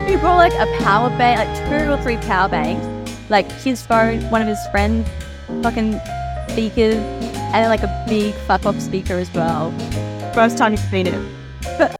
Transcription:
0.00 0.11 C#3 medium
0.00 0.12 G4 medium
0.07 0.89 A#1 medium
0.07 0.38 D#3 medium
0.07 0.42 G#4 medium
0.07 ride medium
0.38 0.80 D#3 medium
0.38 0.81 A#4 medium
0.50 hi-hat pedal soft
0.50 ride medium
0.79 1.33 D#3 medium
0.79 3.03 D#3 medium
0.79 1.33 G#3 medium
0.79 1.33 C#4 medium
0.79 3.04 G#4 medium
0.79 1.34 A#4 medium
0.79 1.34 G5 medium
0.79 snare medium
0.79 ride medium
0.93 1.46 C2 medium
1.36 cross-stick medium
1.36 hi-hat pedal medium
1.36 ride medium
1.50 1.63 D#2 soft
1.64 1.77 C2 medium
1.64 1.77 F3 medium
1.64 1.78 A#3 medium
1.64 1.78 D#4 soft
1.64 1.78 G#4 medium
1.64 1.78 C5 medium
1.64 kick soft
1.64 ride soft
1.78 2.60 A#1 medium
1.78 ride medium
2.08 ride soft
2.22 hi-hat pedal soft
2.22 ride medium
2.51 3.04 F3 medium
2.51 3.04 A#3 medium
2.51 3.04 D#4 medium
2.51 3.05 G#4 medium
2.51 3.05 C5 medium
2.62 3.44 G#1 medium
2.62 ride soft
3.06 cross-stick medium
3.06 hi-hat pedal medium
3.06 ride medium
3.36 3.48 C#4 soft
3.36 3.48 F4 soft
3.36 3.48 G#4 soft
3.36 3.48 A#4 soft
3.36 3.49 D#5 medium
3.36 ride soft
3.48 3.89 A#1 medium
3.48 ride medium
3.90 4.32 C2 medium
3.90 4.18 F3 medium
3.90 4.18 A#3 soft
3.90 4.18 D#4 soft
3.90 4.18 G4 medium
3.90 hi-hat pedal medium
3.90 ride medium
3.96 4.22 G5 medium
4.21 4.33 E5 medium
4.21 ride soft
4.33 4.75 A#1 medium
4.33 4.37 E5 medium
4.33 ride soft
4.39 4.65 F5 medium
4.65 4.78 D#5 medium
4.76 5.18 D#2 medium
4.76 hi-hat pedal soft
4.76 ride medium
4.82 5.47 C#5 medium
5.06 kick medium
5.06 ride soft
5.19 5.46 C#2 medium
5.19 ride medium
5.48 5.61 F3 medium
5.48 5.61 A#3 medium
5.48 5.62 D#4 medium
5.48 5.62 G4 medium
5.48 muted upright bass stroke soft
5.62 6.04 A#1 medium
5.62 hi-hat pedal soft
5.62 ride medium
5.66 5.93 G5 medium
5.92 6.06 E5 medium
5.92 ride soft
6.05 6.47 C2 medium
6.05 6.35 F5 medium
6.05 ride medium
6.36 6.49 D#5 medium
6.46 6.89 B1 medium
6.46 6.49 C5 soft
6.46 snare soft
6.46 hi-hat pedal medium
6.46 ride medium
6.51 6.89 C#5 medium
6.77 kick soft
6.90 7.32 A#1 medium
6.90 8.12 G3 medium
6.90 8.12 C4 medium
6.90 8.11 C#4 medium
6.90 8.12 F4 medium
6.90 ride medium
7.20 snare soft
7.33 7.75 G#1 medium
7.33 7.63 G#5 medium
7.33 hi-hat pedal medium
7.33 ride medium
7.48 snare soft
7.63 7.77 E5 medium
7.63 snare soft
7.63 ride soft
7.76 8.18 C2 medium
7.76 ride soft
7.81 8.07 F5 medium
8.06 8.21 D#5 medium
8.06 snare medium
8.19 8.61 C#2 medium
8.19 8.89 C5 medium
8.19 hi-hat pedal medium
8.19 ride medium
8.62 9.03 D#2 medium
8.62 8.89 A#2 medium
8.62 8.89 D#3 soft
8.62 8.89 G#3 soft
8.62 8.89 C#4 medium
8.62 ride medium
9.05 9.47 F2 medium
9.05 hi-hat pedal soft
9.05 ride medium
9.34 9.88 A#2 medium
9.34 9.88 D#3 medium
9.34 9.89 C#4 medium
9.34 9.88 G#4 medium
9.34 ride soft
9.47 9.89 G2 medium
9.47 ride medium
9.78 snare soft
9.90 10.32 G#2 medium
9.90 hi-hat pedal medium
9.90 ride medium
9.95 10.21 D#4 medium
9.95 10.21 G#4 medium
9.95 10.21 C5 medium
9.95 10.21 D#5 medium
10.20 10.74 F4 medium
10.20 10.74 C5 medium
10.20 10.74 C#5 medium
10.20 10.74 F5 medium
10.20 ride soft
10.32 10.75 A#2 medium
10.32 10.60 F3 medium
10.32 10.60 A#3 medium
10.32 10.60 D#4 medium
10.32 10.60 G4 medium
10.32 ride medium
10.75 11.17 G2 medium
10.75 hi-hat pedal medium
10.75 ride medium
11.04 11.17 G#3 medium
11.04 11.17 C#4 medium
11.04 11.18 G4 medium
11.04 11.18 A#4 medium
11.04 ride medium
11.18 11.60 C2 medium
11.61 11.96 D#2 medium
11.61 hi-hat pedal medium
11.61 ride medium
11.65 11.93 F4 medium
11.65 11.92 C5 medium
11.65 11.92 C#5 medium
11.65 11.92 F5 medium
11.92 ride soft

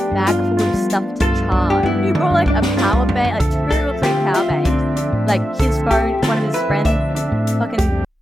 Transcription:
0.00 3.36 F3 medium
0.00 3.36 A3 medium
0.00 3.05 B3 medium
0.00 3.37 B3 medium
0.00 0.48 D4 medium
0.00 3.37 D4 medium
0.00 0.23 G4 medium
0.12 0.70 G2 medium
0.27 0.94 F4 medium
0.27 closed hi-hat medium
0.57 1.11 F4 medium
0.57 snare soft
0.57 closed hi-hat medium
0.74 1.03 G3 medium
0.90 closed hi-hat medium
1.20 1.80 G2 medium
1.20 1.47 F4 medium
1.20 1.70 A4 medium
1.20 kick loud
1.20 closed hi-hat medium
1.52 1.79 D4 medium
1.52 kick medium
1.70 1.85 G4 medium
1.83 2.12 G2 medium
1.83 2.10 B3 medium
1.83 2.47 E4 medium
1.83 high tom medium
2.15 2.68 D4 medium
2.15 mid tom medium
2.31 2.90 G2 medium
2.46 3.14 D4 medium
2.46 kick medium
2.62 snare medium
2.77 3.30 F4 medium
2.77 snare medium
2.93 3.22 G3 medium
2.93 kick medium
3.09 floor tom medium
3.25 floor tom medium
3.40 3.69 D3 medium
3.40 7.75 F3 medium
3.40 7.75 A3 medium
3.40 7.76 C4 medium
3.40 3.93 A4 medium
3.40 7.76 E5 medium
3.40 kick medium
3.40 closed hi-hat medium
3.71 4.00 A4 medium
3.71 kick medium
3.71 closed hi-hat medium
4.02 4.31 D3 medium
4.02 4.29 F4 medium
4.02 4.36 G4 medium
4.02 snare loud
4.02 closed hi-hat medium
4.33 4.67 F4 medium
4.33 4.60 E5 medium
4.33 snare soft
4.33 closed hi-hat medium
4.50 5.09 D3 medium
4.65 5.33 C4 medium
4.65 4.92 D4 medium
4.65 kick medium
4.65 closed hi-hat medium
4.96 5.49 D4 medium
4.96 closed hi-hat medium
5.12 5.41 A2 medium
5.28 closed hi-hat medium
5.59 5.89 D3 medium
5.59 6.13 A4 medium
5.59 kick loud
5.59 closed hi-hat medium
5.91 6.22 G4 medium
5.91 kick medium
5.91 closed hi-hat medium
6.22 6.51 D3 medium
6.22 6.49 F4 medium
6.22 6.55 A4 medium
6.22 snare medium
6.22 closed hi-hat medium
6.54 6.80 E4 medium
6.54 6.85 B4 medium
6.54 closed hi-hat medium
6.70 7.28 D3 medium
6.85 7.11 D4 medium
6.85 7.52 E5 medium
6.85 kick medium
6.85 closed hi-hat medium
7.15 7.69 D4 medium
7.15 closed hi-hat medium
7.32 7.61 A2 medium
7.47 closed hi-hat medium
7.77 8.05 F2 medium
7.77 8.05 G3 medium
7.77 8.05 A3 medium
7.77 8.05 C4 medium
7.77 8.05 D4 medium
7.77 8.05 G4 medium
7.77 kick loud
7.77 closed hi-hat medium

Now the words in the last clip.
bag full of stuff to charge. He brought like a power bank, like two or three power banks, like his phone, one of his friends' fucking